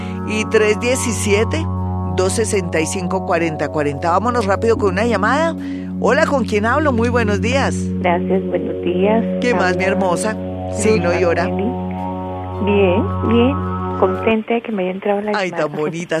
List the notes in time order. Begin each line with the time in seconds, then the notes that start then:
Already playing: F#2 F#3 A3 A4
4.83 F#2 F#3 F#4
5.68 A4
6.54 C5
13.63 B4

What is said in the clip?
y 317 265 4040. Vámonos rápido con una llamada. Hola, ¿con quién hablo? Muy buenos días. Gracias, buenos días. ¿Qué más, mi hermosa? Signo y hora. Bien, bien. Contenta de que me haya entrado la Ay, tan bonita.